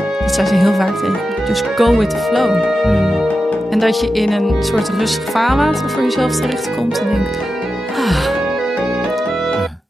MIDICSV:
0, 0, Header, 1, 6, 480
1, 0, Start_track
1, 0, Tempo, 478088
1, 1872, Time_signature, 11, 3, 24, 8
1, 9715, End_track
2, 0, Start_track
2, 0, Title_t, "Clarinet"
2, 0, Program_c, 0, 71
2, 0, Note_on_c, 0, 73, 94
2, 885, Note_on_c, 0, 68, 89
2, 900, Note_off_c, 0, 73, 0
2, 1152, Note_on_c, 0, 70, 86
2, 1167, Note_off_c, 0, 68, 0
2, 1392, Note_on_c, 0, 71, 93
2, 1407, Note_off_c, 0, 70, 0
2, 1674, Note_on_c, 0, 73, 93
2, 1689, Note_off_c, 0, 71, 0
2, 1875, Note_on_c, 0, 75, 80
2, 1890, Note_off_c, 0, 73, 0
2, 1953, Note_on_c, 0, 76, 68
2, 1968, Note_off_c, 0, 75, 0
2, 2039, Note_on_c, 0, 75, 108
2, 2054, Note_off_c, 0, 76, 0
2, 4024, Note_off_c, 0, 75, 0
2, 4518, Note_on_c, 0, 67, 75
2, 4810, Note_on_c, 0, 68, 74
2, 4825, Note_off_c, 0, 67, 0
2, 5035, Note_on_c, 0, 70, 76
2, 5050, Note_off_c, 0, 68, 0
2, 5277, Note_on_c, 0, 71, 73
2, 5292, Note_off_c, 0, 70, 0
2, 5520, Note_on_c, 0, 68, 86
2, 5535, Note_off_c, 0, 71, 0
2, 5984, Note_on_c, 0, 67, 81
2, 5999, Note_off_c, 0, 68, 0
2, 6182, Note_on_c, 0, 68, 72
2, 6197, Note_off_c, 0, 67, 0
2, 6489, Note_on_c, 0, 70, 76
2, 6504, Note_off_c, 0, 68, 0
2, 6686, Note_off_c, 0, 70, 0
2, 6691, Note_on_c, 0, 71, 77
2, 6809, Note_off_c, 0, 71, 0
2, 6964, Note_on_c, 0, 73, 84
2, 7010, Note_on_c, 0, 75, 67
2, 7025, Note_off_c, 0, 73, 0
2, 7075, Note_on_c, 0, 73, 80
2, 7090, Note_off_c, 0, 75, 0
2, 7186, Note_on_c, 0, 71, 95
2, 7201, Note_off_c, 0, 73, 0
2, 7460, Note_on_c, 0, 70, 86
2, 7475, Note_off_c, 0, 71, 0
2, 7681, Note_on_c, 0, 71, 74
2, 7696, Note_off_c, 0, 70, 0
2, 7946, Note_on_c, 0, 70, 83
2, 7961, Note_off_c, 0, 71, 0
2, 8151, Note_off_c, 0, 70, 0
2, 8180, Note_on_c, 0, 73, 105
2, 8614, Note_on_c, 0, 71, 98
2, 8629, Note_off_c, 0, 73, 0
2, 8806, Note_on_c, 0, 73, 90
2, 8821, Note_off_c, 0, 71, 0
2, 9097, Note_on_c, 0, 75, 98
2, 9112, Note_off_c, 0, 73, 0
2, 9311, Note_on_c, 0, 76, 102
2, 9326, Note_off_c, 0, 75, 0
2, 9715, Note_off_c, 0, 76, 0
2, 9715, End_track
3, 0, Start_track
3, 0, Title_t, "Violin"
3, 0, Program_c, 1, 40
3, 0, Note_on_c, 1, 68, 76
3, 895, Note_on_c, 1, 64, 72
3, 910, Note_off_c, 1, 68, 0
3, 1185, Note_on_c, 1, 67, 70
3, 1200, Note_off_c, 1, 64, 0
3, 1375, Note_on_c, 1, 68, 82
3, 1390, Note_off_c, 1, 67, 0
3, 1646, Note_on_c, 1, 70, 80
3, 1662, Note_off_c, 1, 68, 0
3, 1872, Note_off_c, 1, 70, 0
3, 1872, Note_on_c, 1, 70, 81
3, 1937, Note_on_c, 1, 73, 74
3, 1952, Note_off_c, 1, 70, 0
3, 2044, Note_on_c, 1, 70, 89
3, 2059, Note_off_c, 1, 73, 0
3, 4026, Note_off_c, 1, 70, 0
3, 4526, Note_on_c, 1, 63, 66
3, 4789, Note_on_c, 1, 64, 62
3, 4804, Note_off_c, 1, 63, 0
3, 5012, Note_on_c, 1, 63, 63
3, 5027, Note_off_c, 1, 64, 0
3, 5297, Note_on_c, 1, 68, 60
3, 5312, Note_off_c, 1, 63, 0
3, 5528, Note_on_c, 1, 63, 66
3, 5543, Note_off_c, 1, 68, 0
3, 5975, Note_off_c, 1, 63, 0
3, 5975, Note_on_c, 1, 63, 74
3, 6176, Note_off_c, 1, 63, 0
3, 6176, Note_on_c, 1, 63, 67
3, 6457, Note_on_c, 1, 67, 71
3, 6472, Note_off_c, 1, 63, 0
3, 6659, Note_off_c, 1, 67, 0
3, 6665, Note_on_c, 1, 68, 73
3, 6789, Note_off_c, 1, 68, 0
3, 6935, Note_on_c, 1, 70, 84
3, 6993, Note_on_c, 1, 71, 70
3, 7008, Note_off_c, 1, 70, 0
3, 7064, Note_on_c, 1, 70, 56
3, 7079, Note_off_c, 1, 71, 0
3, 7162, Note_on_c, 1, 68, 79
3, 7177, Note_off_c, 1, 70, 0
3, 7454, Note_on_c, 1, 67, 74
3, 7469, Note_off_c, 1, 68, 0
3, 7681, Note_on_c, 1, 68, 79
3, 7696, Note_off_c, 1, 67, 0
3, 7949, Note_on_c, 1, 67, 66
3, 7964, Note_off_c, 1, 68, 0
3, 8153, Note_off_c, 1, 67, 0
3, 8172, Note_on_c, 1, 68, 86
3, 8608, Note_off_c, 1, 68, 0
3, 8608, Note_on_c, 1, 68, 87
3, 8816, Note_off_c, 1, 68, 0
3, 8816, Note_on_c, 1, 68, 87
3, 9078, Note_on_c, 1, 71, 80
3, 9093, Note_off_c, 1, 68, 0
3, 9291, Note_off_c, 1, 71, 0
3, 9291, Note_on_c, 1, 71, 94
3, 9715, Note_off_c, 1, 71, 0
3, 9715, End_track
4, 0, Start_track
4, 0, Title_t, "Hammered dulcimer"
4, 0, Program_c, 2, 15
4, 0, Note_on_c, 2, 56, 58
4, 0, Note_on_c, 2, 61, 51
4, 0, Note_on_c, 2, 64, 54
4, 0, Note_on_c, 2, 68, 66
4, 134, Note_off_c, 2, 61, 0
4, 138, Note_off_c, 2, 64, 0
4, 139, Note_off_c, 2, 68, 0
4, 445, Note_off_c, 2, 56, 0
4, 457, Note_on_c, 2, 56, 73
4, 462, Note_on_c, 2, 61, 72
4, 469, Note_on_c, 2, 64, 65
4, 469, Note_on_c, 2, 68, 81
4, 601, Note_off_c, 2, 61, 0
4, 605, Note_off_c, 2, 64, 0
4, 605, Note_off_c, 2, 68, 0
4, 647, Note_off_c, 2, 56, 0
4, 659, Note_on_c, 2, 56, 68
4, 665, Note_on_c, 2, 61, 69
4, 666, Note_on_c, 2, 64, 67
4, 677, Note_on_c, 2, 68, 73
4, 808, Note_off_c, 2, 61, 0
4, 808, Note_off_c, 2, 64, 0
4, 814, Note_off_c, 2, 68, 0
4, 1139, Note_off_c, 2, 56, 0
4, 1151, Note_on_c, 2, 56, 61
4, 1157, Note_on_c, 2, 61, 57
4, 1168, Note_on_c, 2, 64, 58
4, 1169, Note_on_c, 2, 68, 72
4, 1303, Note_off_c, 2, 61, 0
4, 1308, Note_off_c, 2, 64, 0
4, 1309, Note_off_c, 2, 68, 0
4, 1627, Note_off_c, 2, 56, 0
4, 1639, Note_on_c, 2, 56, 56
4, 1647, Note_on_c, 2, 61, 51
4, 1657, Note_on_c, 2, 64, 60
4, 1663, Note_on_c, 2, 68, 65
4, 1795, Note_off_c, 2, 61, 0
4, 1801, Note_off_c, 2, 64, 0
4, 1803, Note_off_c, 2, 68, 0
4, 1923, Note_off_c, 2, 56, 0
4, 2149, Note_on_c, 2, 55, 59
4, 2151, Note_on_c, 2, 58, 65
4, 2154, Note_on_c, 2, 63, 61
4, 2166, Note_on_c, 2, 67, 69
4, 2294, Note_off_c, 2, 58, 0
4, 2296, Note_off_c, 2, 63, 0
4, 2302, Note_off_c, 2, 67, 0
4, 2632, Note_off_c, 2, 55, 0
4, 2644, Note_on_c, 2, 55, 64
4, 2647, Note_on_c, 2, 58, 58
4, 2658, Note_on_c, 2, 67, 64
4, 2659, Note_on_c, 2, 63, 58
4, 2790, Note_off_c, 2, 58, 0
4, 2795, Note_off_c, 2, 67, 0
4, 2796, Note_off_c, 2, 63, 0
4, 3095, Note_off_c, 2, 55, 0
4, 3107, Note_on_c, 2, 55, 72
4, 3113, Note_on_c, 2, 58, 69
4, 3121, Note_on_c, 2, 63, 66
4, 3126, Note_on_c, 2, 67, 74
4, 3251, Note_off_c, 2, 58, 0
4, 3255, Note_off_c, 2, 63, 0
4, 3258, Note_off_c, 2, 67, 0
4, 3304, Note_off_c, 2, 55, 0
4, 3317, Note_on_c, 2, 55, 75
4, 3331, Note_on_c, 2, 58, 54
4, 3333, Note_on_c, 2, 63, 62
4, 3344, Note_on_c, 2, 67, 83
4, 3465, Note_off_c, 2, 58, 0
4, 3466, Note_off_c, 2, 63, 0
4, 3472, Note_off_c, 2, 67, 0
4, 3799, Note_off_c, 2, 55, 0
4, 3811, Note_on_c, 2, 55, 73
4, 3817, Note_on_c, 2, 58, 65
4, 3818, Note_on_c, 2, 63, 64
4, 3825, Note_on_c, 2, 67, 90
4, 3957, Note_off_c, 2, 63, 0
4, 3958, Note_off_c, 2, 58, 0
4, 3959, Note_off_c, 2, 67, 0
4, 4291, Note_off_c, 2, 55, 0
4, 4303, Note_on_c, 2, 55, 74
4, 4304, Note_on_c, 2, 58, 61
4, 4317, Note_on_c, 2, 63, 65
4, 4321, Note_on_c, 2, 67, 76
4, 4447, Note_off_c, 2, 58, 0
4, 4454, Note_off_c, 2, 63, 0
4, 4456, Note_off_c, 2, 67, 0
4, 4570, Note_off_c, 2, 55, 0
4, 4788, Note_on_c, 2, 56, 67
4, 4796, Note_on_c, 2, 59, 56
4, 4803, Note_on_c, 2, 63, 56
4, 4810, Note_on_c, 2, 68, 72
4, 4940, Note_off_c, 2, 59, 0
4, 4943, Note_off_c, 2, 63, 0
4, 4947, Note_off_c, 2, 68, 0
4, 5285, Note_off_c, 2, 56, 0
4, 5297, Note_on_c, 2, 56, 65
4, 5305, Note_on_c, 2, 59, 54
4, 5307, Note_on_c, 2, 63, 52
4, 5313, Note_on_c, 2, 68, 72
4, 5441, Note_off_c, 2, 59, 0
4, 5442, Note_off_c, 2, 63, 0
4, 5445, Note_off_c, 2, 68, 0
4, 5740, Note_off_c, 2, 56, 0
4, 5752, Note_on_c, 2, 56, 66
4, 5767, Note_on_c, 2, 59, 58
4, 5771, Note_on_c, 2, 63, 61
4, 5772, Note_on_c, 2, 68, 76
4, 5900, Note_off_c, 2, 59, 0
4, 5902, Note_off_c, 2, 63, 0
4, 5902, Note_off_c, 2, 68, 0
4, 5959, Note_off_c, 2, 56, 0
4, 5971, Note_on_c, 2, 56, 55
4, 5976, Note_on_c, 2, 59, 52
4, 5983, Note_on_c, 2, 63, 52
4, 5988, Note_on_c, 2, 68, 64
4, 6109, Note_off_c, 2, 59, 0
4, 6112, Note_off_c, 2, 63, 0
4, 6115, Note_off_c, 2, 68, 0
4, 6449, Note_off_c, 2, 56, 0
4, 6461, Note_on_c, 2, 56, 58
4, 6471, Note_on_c, 2, 59, 53
4, 6474, Note_on_c, 2, 63, 55
4, 6480, Note_on_c, 2, 68, 76
4, 6604, Note_off_c, 2, 59, 0
4, 6605, Note_off_c, 2, 63, 0
4, 6608, Note_off_c, 2, 68, 0
4, 6938, Note_off_c, 2, 56, 0
4, 6949, Note_on_c, 2, 56, 65
4, 6952, Note_on_c, 2, 59, 61
4, 6958, Note_on_c, 2, 63, 54
4, 6966, Note_on_c, 2, 68, 72
4, 7090, Note_off_c, 2, 59, 0
4, 7093, Note_off_c, 2, 63, 0
4, 7097, Note_off_c, 2, 68, 0
4, 7208, Note_off_c, 2, 56, 0
4, 7426, Note_on_c, 2, 56, 65
4, 7434, Note_on_c, 2, 59, 53
4, 7440, Note_on_c, 2, 64, 64
4, 7440, Note_on_c, 2, 68, 74
4, 7577, Note_off_c, 2, 59, 0
4, 7579, Note_off_c, 2, 68, 0
4, 7580, Note_off_c, 2, 64, 0
4, 7904, Note_off_c, 2, 56, 0
4, 7916, Note_on_c, 2, 56, 62
4, 7928, Note_on_c, 2, 59, 59
4, 7932, Note_on_c, 2, 64, 62
4, 7937, Note_on_c, 2, 68, 69
4, 8069, Note_off_c, 2, 59, 0
4, 8071, Note_off_c, 2, 64, 0
4, 8074, Note_off_c, 2, 68, 0
4, 8379, Note_off_c, 2, 56, 0
4, 8390, Note_on_c, 2, 59, 60
4, 8391, Note_on_c, 2, 56, 66
4, 8397, Note_on_c, 2, 64, 61
4, 8407, Note_on_c, 2, 68, 76
4, 8526, Note_off_c, 2, 59, 0
4, 8530, Note_off_c, 2, 64, 0
4, 8535, Note_off_c, 2, 68, 0
4, 8579, Note_off_c, 2, 56, 0
4, 8591, Note_on_c, 2, 56, 55
4, 8602, Note_on_c, 2, 59, 59
4, 8607, Note_on_c, 2, 64, 63
4, 8613, Note_on_c, 2, 68, 64
4, 8737, Note_off_c, 2, 59, 0
4, 8739, Note_off_c, 2, 64, 0
4, 8742, Note_off_c, 2, 68, 0
4, 9042, Note_off_c, 2, 56, 0
4, 9054, Note_on_c, 2, 56, 61
4, 9062, Note_on_c, 2, 59, 61
4, 9063, Note_on_c, 2, 64, 59
4, 9075, Note_on_c, 2, 68, 74
4, 9213, Note_off_c, 2, 59, 0
4, 9213, Note_off_c, 2, 64, 0
4, 9219, Note_off_c, 2, 68, 0
4, 9544, Note_off_c, 2, 56, 0
4, 9554, Note_on_c, 2, 59, 62
4, 9556, Note_on_c, 2, 56, 60
4, 9568, Note_on_c, 2, 64, 61
4, 9571, Note_on_c, 2, 68, 72
4, 9703, Note_off_c, 2, 59, 0
4, 9710, Note_off_c, 2, 64, 0
4, 9712, Note_off_c, 2, 68, 0
4, 9715, Note_off_c, 2, 56, 0
4, 9715, End_track
5, 0, Start_track
5, 0, Title_t, "Tuba"
5, 0, Program_c, 3, 58
5, 215, Note_on_c, 3, 37, 82
5, 616, Note_off_c, 3, 37, 0
5, 884, Note_on_c, 3, 32, 71
5, 1181, Note_off_c, 3, 32, 0
5, 1380, Note_on_c, 3, 37, 77
5, 1676, Note_off_c, 3, 37, 0
5, 1891, Note_on_c, 3, 39, 85
5, 2182, Note_off_c, 3, 39, 0
5, 2379, Note_on_c, 3, 34, 96
5, 2672, Note_off_c, 3, 34, 0
5, 2863, Note_on_c, 3, 39, 86
5, 3265, Note_off_c, 3, 39, 0
5, 3526, Note_on_c, 3, 34, 84
5, 3824, Note_off_c, 3, 34, 0
5, 4031, Note_on_c, 3, 34, 84
5, 4326, Note_off_c, 3, 34, 0
5, 4521, Note_on_c, 3, 32, 97
5, 4816, Note_off_c, 3, 32, 0
5, 5026, Note_on_c, 3, 39, 94
5, 5187, Note_off_c, 3, 39, 0
5, 5518, Note_on_c, 3, 32, 111
5, 5915, Note_off_c, 3, 32, 0
5, 6179, Note_on_c, 3, 39, 101
5, 6473, Note_off_c, 3, 39, 0
5, 6675, Note_on_c, 3, 32, 81
5, 6967, Note_off_c, 3, 32, 0
5, 7168, Note_on_c, 3, 28, 94
5, 7460, Note_off_c, 3, 28, 0
5, 7651, Note_on_c, 3, 35, 96
5, 7815, Note_off_c, 3, 35, 0
5, 8141, Note_on_c, 3, 28, 94
5, 8539, Note_off_c, 3, 28, 0
5, 8805, Note_on_c, 3, 35, 102
5, 9098, Note_off_c, 3, 35, 0
5, 9289, Note_on_c, 3, 28, 91
5, 9583, Note_off_c, 3, 28, 0
5, 9715, End_track
6, 0, Start_track
6, 0, Title_t, "Davul"
6, 205, Note_on_c, 9, 43, 85
6, 306, Note_off_c, 9, 43, 0
6, 335, Note_on_c, 9, 37, 25
6, 436, Note_off_c, 9, 37, 0
6, 466, Note_on_c, 9, 37, 72
6, 566, Note_off_c, 9, 37, 0
6, 572, Note_on_c, 9, 37, 21
6, 673, Note_off_c, 9, 37, 0
6, 677, Note_on_c, 9, 37, 67
6, 777, Note_off_c, 9, 37, 0
6, 781, Note_on_c, 9, 37, 31
6, 882, Note_off_c, 9, 37, 0
6, 883, Note_on_c, 9, 37, 70
6, 983, Note_off_c, 9, 37, 0
6, 1020, Note_on_c, 9, 37, 29
6, 1120, Note_off_c, 9, 37, 0
6, 1153, Note_on_c, 9, 37, 72
6, 1253, Note_off_c, 9, 37, 0
6, 1379, Note_on_c, 9, 37, 56
6, 1379, Note_on_c, 9, 43, 58
6, 1479, Note_off_c, 9, 37, 0
6, 1479, Note_off_c, 9, 43, 0
6, 1656, Note_on_c, 9, 37, 71
6, 1756, Note_off_c, 9, 37, 0
6, 1762, Note_on_c, 9, 37, 24
6, 1862, Note_off_c, 9, 37, 0
6, 1872, Note_on_c, 9, 43, 97
6, 1972, Note_off_c, 9, 43, 0
6, 2015, Note_on_c, 9, 37, 26
6, 2115, Note_off_c, 9, 37, 0
6, 2159, Note_on_c, 9, 37, 67
6, 2260, Note_off_c, 9, 37, 0
6, 2267, Note_on_c, 9, 37, 23
6, 2368, Note_off_c, 9, 37, 0
6, 2368, Note_on_c, 9, 37, 69
6, 2469, Note_off_c, 9, 37, 0
6, 2513, Note_on_c, 9, 37, 28
6, 2613, Note_off_c, 9, 37, 0
6, 2645, Note_on_c, 9, 37, 68
6, 2745, Note_off_c, 9, 37, 0
6, 2760, Note_on_c, 9, 37, 26
6, 2854, Note_on_c, 9, 43, 82
6, 2860, Note_off_c, 9, 37, 0
6, 2955, Note_off_c, 9, 43, 0
6, 2982, Note_on_c, 9, 37, 28
6, 3082, Note_off_c, 9, 37, 0
6, 3317, Note_on_c, 9, 37, 67
6, 3418, Note_off_c, 9, 37, 0
6, 3430, Note_on_c, 9, 37, 28
6, 3531, Note_off_c, 9, 37, 0
6, 3539, Note_on_c, 9, 37, 74
6, 3640, Note_off_c, 9, 37, 0
6, 3678, Note_on_c, 9, 37, 24
6, 3778, Note_off_c, 9, 37, 0
6, 3815, Note_on_c, 9, 37, 71
6, 3915, Note_off_c, 9, 37, 0
6, 3925, Note_on_c, 9, 37, 27
6, 4025, Note_off_c, 9, 37, 0
6, 4025, Note_on_c, 9, 37, 59
6, 4025, Note_on_c, 9, 43, 57
6, 4126, Note_off_c, 9, 37, 0
6, 4126, Note_off_c, 9, 43, 0
6, 4170, Note_on_c, 9, 37, 26
6, 4270, Note_off_c, 9, 37, 0
6, 4297, Note_on_c, 9, 37, 70
6, 4397, Note_off_c, 9, 37, 0
6, 4411, Note_on_c, 9, 37, 27
6, 4511, Note_off_c, 9, 37, 0
6, 4513, Note_on_c, 9, 43, 109
6, 4614, Note_off_c, 9, 43, 0
6, 4665, Note_on_c, 9, 37, 25
6, 4765, Note_off_c, 9, 37, 0
6, 4800, Note_on_c, 9, 37, 85
6, 4901, Note_off_c, 9, 37, 0
6, 5015, Note_on_c, 9, 37, 71
6, 5116, Note_off_c, 9, 37, 0
6, 5297, Note_on_c, 9, 37, 76
6, 5398, Note_off_c, 9, 37, 0
6, 5509, Note_on_c, 9, 43, 89
6, 5609, Note_off_c, 9, 43, 0
6, 5639, Note_on_c, 9, 37, 29
6, 5740, Note_off_c, 9, 37, 0
6, 5760, Note_on_c, 9, 37, 68
6, 5860, Note_off_c, 9, 37, 0
6, 5867, Note_on_c, 9, 37, 22
6, 5968, Note_off_c, 9, 37, 0
6, 5971, Note_on_c, 9, 37, 72
6, 6071, Note_off_c, 9, 37, 0
6, 6074, Note_on_c, 9, 37, 28
6, 6174, Note_off_c, 9, 37, 0
6, 6180, Note_on_c, 9, 37, 61
6, 6280, Note_off_c, 9, 37, 0
6, 6317, Note_on_c, 9, 37, 22
6, 6418, Note_off_c, 9, 37, 0
6, 6453, Note_on_c, 9, 37, 68
6, 6553, Note_off_c, 9, 37, 0
6, 6670, Note_on_c, 9, 37, 55
6, 6770, Note_off_c, 9, 37, 0
6, 6810, Note_on_c, 9, 37, 24
6, 6910, Note_off_c, 9, 37, 0
6, 6942, Note_on_c, 9, 37, 60
6, 7043, Note_off_c, 9, 37, 0
6, 7049, Note_on_c, 9, 37, 26
6, 7149, Note_off_c, 9, 37, 0
6, 7155, Note_on_c, 9, 43, 78
6, 7255, Note_off_c, 9, 43, 0
6, 7299, Note_on_c, 9, 37, 21
6, 7399, Note_off_c, 9, 37, 0
6, 7433, Note_on_c, 9, 37, 63
6, 7534, Note_off_c, 9, 37, 0
6, 7652, Note_on_c, 9, 37, 55
6, 7753, Note_off_c, 9, 37, 0
6, 7919, Note_on_c, 9, 37, 69
6, 8019, Note_off_c, 9, 37, 0
6, 8138, Note_on_c, 9, 43, 79
6, 8238, Note_off_c, 9, 43, 0
6, 8263, Note_on_c, 9, 37, 27
6, 8364, Note_off_c, 9, 37, 0
6, 8385, Note_on_c, 9, 37, 64
6, 8485, Note_off_c, 9, 37, 0
6, 8705, Note_on_c, 9, 37, 26
6, 8805, Note_off_c, 9, 37, 0
6, 8807, Note_on_c, 9, 37, 72
6, 8907, Note_off_c, 9, 37, 0
6, 8944, Note_on_c, 9, 37, 26
6, 9045, Note_off_c, 9, 37, 0
6, 9079, Note_on_c, 9, 37, 70
6, 9179, Note_off_c, 9, 37, 0
6, 9293, Note_on_c, 9, 37, 59
6, 9394, Note_off_c, 9, 37, 0
6, 9431, Note_on_c, 9, 37, 28
6, 9532, Note_off_c, 9, 37, 0
6, 9569, Note_on_c, 9, 37, 68
6, 9669, Note_off_c, 9, 37, 0
6, 9672, Note_on_c, 9, 37, 29
6, 9715, Note_off_c, 9, 37, 0
6, 9715, End_track
0, 0, End_of_file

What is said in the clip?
dat zei ze heel vaak tegen mij... just go with the flow. Mm. En dat je in een soort rustig vaarwater voor jezelf terechtkomt... en denkt... Ja.